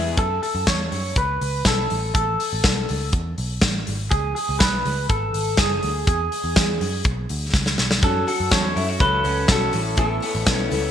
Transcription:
Already playing: E2 G#3 B3 E4 G#4
0.17 F#2 A4, kick, closed hi-hat
0.43 A4, open hi-hat
0.55 F#2
0.67 E2 C#5, kick, snare, closed hi-hat
0.92 F#2, open hi-hat
1.16 C#2 B4, kick, closed hi-hat
1.41 C#2, open hi-hat
1.65 B1 A4, kick, snare, closed hi-hat
1.90 A1, open hi-hat
2.15 A1 A4, kick, closed hi-hat
2.40 open hi-hat
2.53 A1
2.64 B1, kick, snare, closed hi-hat
2.89 C#2, open hi-hat
3.12 E2, kick, closed hi-hat
3.38 B1, open hi-hat
3.61 A1, kick, snare, closed hi-hat
3.87 G#1, open hi-hat
4.11 C#2 G#4, kick, closed hi-hat
4.35 G#4, open hi-hat
4.49 C#2
4.59 B1 B4, kick, snare, closed hi-hat
4.85 C#2, open hi-hat
5.09 G#1 A4, kick, closed hi-hat
5.34 G#1, open hi-hat
5.57 F#1 G#4, kick, snare, closed hi-hat
5.83 D2, open hi-hat
6.07 E2 G#4, kick, closed hi-hat
6.32 open hi-hat
6.44 E2
6.56 E2, kick, snare, closed hi-hat
6.81 F#2, open hi-hat
7.04 B1, kick, closed hi-hat
7.29 D2, open hi-hat
7.54 C#2, kick, snare
7.66 snare
7.78 B1, snare
7.91 snare
8.02 F#2 F#3 C#4 F#4 A4, kick, closed hi-hat
8.27 C#4 F#4 A4, open hi-hat
8.40 F#2
8.51 E2 F#3 C#4 F#4 A4 C#5, kick, snare, closed hi-hat
8.76 F#2 C#4 E4 F#4 A4, open hi-hat
8.89 F#4
8.99 C#2 F#3 C#4 F#4 A4 B4, kick, closed hi-hat
9.24 C#2 C#4 F#4 A4, open hi-hat
9.47 B1 F#3 C#4 F#4 A4, kick, snare, closed hi-hat
9.52 A4
9.71 A1 A2 E4 A4 C#5, open hi-hat
9.96 A1 A2 A3 B3 E4 A4 C#5, kick, closed hi-hat
10.20 B3 E4 A4 C#5, open hi-hat
10.35 A1
10.46 B1 B3 C#4 E4 A4 C#5, kick, snare, closed hi-hat
10.70 C#2 B3 E4 A4 C#5, open hi-hat

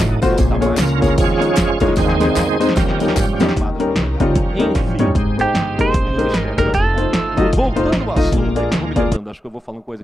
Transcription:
Already playing: F#3 A3 D#4
0.00 A1
0.22 A#1 A3 F4 F#4 C5, kick, closed hi-hat, tambourine
0.30 snare
0.38 A#1 A#2 C#3 G#3 C4, kick, closed hi-hat, tambourine
0.61 A#3 F4 G#4 C#5, closed hi-hat, tambourine
0.77 C#2 C#4 F4, snare, clap, closed hi-hat, tambourine
0.82 A#4
1.01 A#3 F4 G#4 C#5, kick, closed hi-hat, tambourine
1.17 D#2 D#3 F3 G#3 C#4 F4 G#4 C#5, kick, closed hi-hat, tambourine
1.30 snare
1.41 G#3 D#4 F4 C#5, closed hi-hat, tambourine
1.57 F2, kick, snare, clap, closed hi-hat, tambourine
1.80 E2 G#3 D#4 F4 C#5, kick, closed hi-hat, tambourine
1.89 snare
1.96 D#2 D#3 G#3 C4 D#4 G#4 C5, kick, snare, closed hi-hat, tambourine
2.09 snare
2.20 G#3 C4 D#4 C5, snare, closed hi-hat, tambourine
2.36 F2, snare, clap, closed hi-hat, tambourine
2.60 G#3 C4 D#4 C5, closed hi-hat, tambourine
2.69 snare
2.76 D#2 D#3 F3 G3 C#4 G4 A#4, kick, snare, closed hi-hat, tambourine
2.88 snare
3.00 G3 C#4 D#4 A#4, closed hi-hat, tambourine
3.08 snare
3.16 G#2, kick, clap, closed hi-hat, tambourine
3.40 E2 G3 C#4 D#4 G4, snare, closed hi-hat, tambourine
3.49 snare
3.56 D#2 D#3 C#4 D#4 G4 A#4, kick, closed hi-hat
3.80 G3 C#4 D#4 A#4, closed hi-hat
3.95 C2, snare, closed hi-hat
4.20 C#2 F3 G3 C#4 D#4 F4, kick, closed hi-hat
4.35 D#2, kick, closed hi-hat
4.59 G3 C#4 D#4 A#4, closed hi-hat
4.75 A1, kick, snare, closed hi-hat
4.87 high tom
4.99 G3 C#4 D#4 C#5, closed hi-hat, mid tom
5.07 floor tom
5.15 G#1 G#2 G#3 D#4 G4 C5, kick, closed hi-hat
5.38 G#3 D#4 G4 C5, closed hi-hat
5.54 G1, snare, closed hi-hat
5.78 G#3 D#4 G4 A#4 C5, kick, closed hi-hat
5.94 A#1, kick, closed hi-hat
6.07 snare
6.18 G#3 D#4 G4 A#4, closed hi-hat
6.34 G#1, snare, closed hi-hat
6.40 A#4
6.58 F#1 G#3 D#4 G4 A#4, kick, closed hi-hat
6.65 snare
6.73 F1 A3 D#4 F4 A4 C5, kick, closed hi-hat
6.97 A3 D#4 F4 C5, closed hi-hat
7.13 G1, snare, closed hi-hat
7.37 A3 D#4 F4 D#5, kick, closed hi-hat
7.53 A1, kick, closed hi-hat
7.64 snare
7.76 F1 A3 D#4 F4 C5, closed hi-hat
7.92 A1, snare, closed hi-hat
8.16 B1 A3 D#4 F4 D#5, kick, closed hi-hat
8.24 snare
8.32 A#1 A#2 G#3 D4 F4 A4, kick, closed hi-hat
8.37 A#4
8.56 A#3 F4 G#4 D5, closed hi-hat
8.71 D2, snare, closed hi-hat
8.96 A#3 F4 G#4 D5, kick, closed hi-hat
9.11 C2, kick, closed hi-hat

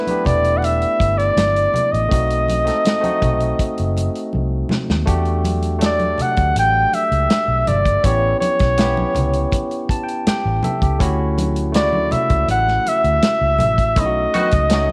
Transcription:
Already playing: A3 B3 D4 E4 B4
0.07 A3 B3 D4 G4, closed hi-hat, high conga
0.25 E1 D5, kick, closed hi-hat, low conga
0.44 closed hi-hat
0.58 F#5
0.62 E5, closed hi-hat, muted conga
0.82 closed hi-hat
1.00 G1, kick, closed hi-hat
1.18 D5, closed hi-hat
1.37 G1, snare, closed hi-hat, muted conga, high conga
1.56 closed hi-hat
1.74 closed hi-hat, high conga, low conga
1.92 A1 D#5, closed hi-hat
2.09 B1 A3 C4 D#4 F#4, kick, closed hi-hat
2.30 closed hi-hat
2.48 closed hi-hat, high conga
2.64 A3 C4 D#4 A4, closed hi-hat
2.68 snare
2.85 snare, closed hi-hat, muted conga
3.01 A3 C4 D#4 F#4, closed hi-hat, high conga
3.22 B1, kick, closed hi-hat, muted conga, low conga
3.40 closed hi-hat
3.59 muted fingered electric bass stroke, kick, closed hi-hat
3.78 F#1, closed hi-hat
3.97 closed hi-hat, muted conga
4.15 closed hi-hat
4.33 C2, high conga
4.69 snare, muted conga, high conga, low conga
4.90 D#2, snare
5.05 E2 A3 D4 F#4 G4, kick, closed hi-hat
5.25 closed hi-hat
5.45 closed hi-hat, muted conga, high conga
5.62 closed hi-hat
5.79 F#3 A3 D4 A4, snare, closed hi-hat
5.85 D5
6.00 closed hi-hat, high conga
6.18 F#5, muted fingered electric bass stroke, closed hi-hat, muted conga, low conga
6.37 D2, kick, closed hi-hat
6.56 A1 G5, closed hi-hat
6.93 E5, closed hi-hat, muted conga
7.11 C#2, closed hi-hat
7.30 snare, closed hi-hat, muted conga
7.48 B1
7.67 G1 D5, closed hi-hat, high conga, low conga
7.85 kick, closed hi-hat
8.03 A1 B3 C#4 E4 G4 C#5, kick, closed hi-hat, muted conga
8.40 C#5, closed hi-hat, muted conga, high conga
8.59 B1, kick, snare, closed hi-hat
8.77 B3 C#4 E4 G4, snare, closed hi-hat
8.97 high conga
9.15 C#2, closed hi-hat, low conga
9.33 closed hi-hat
9.52 kick, closed hi-hat, muted conga
9.71 closed hi-hat
9.89 A5, kick, closed hi-hat
10.03 G5
10.08 closed hi-hat
10.27 G4 G5, muted fingered electric bass stroke, snare, closed hi-hat
10.45 A1
10.63 A4 E5, closed hi-hat, muted conga, high conga, low conga
10.82 C#2 G4, kick, closed hi-hat
10.99 D2 A3 C#4 E4 F#4, kick, closed hi-hat
11.38 closed hi-hat, muted conga, high conga
11.56 closed hi-hat
11.72 C#3 A3 E4 F#4 D5, snare, closed hi-hat
11.93 high conga
12.11 E5, muted fingered electric bass stroke, closed hi-hat, muted conga, low conga
12.29 C#2, kick, closed hi-hat
12.48 A1 F#5, closed hi-hat, muted conga
12.68 snare
12.86 E5, closed hi-hat, muted conga
13.04 D2, closed hi-hat
13.22 snare, closed hi-hat, muted conga
13.41 C#2
13.59 A1, closed hi-hat, high conga, low conga
13.78 kick, closed hi-hat
13.96 B1 A3 C#4 D#4 E4, kick, closed hi-hat, muted conga
14.00 D#5
14.06 F#4
14.34 D#3 B3 F#4, closed hi-hat, muted conga, high conga
14.51 C#2, kick, closed hi-hat
14.70 A3 C#4 D#4, snare, closed hi-hat, muted conga
14.74 F#4

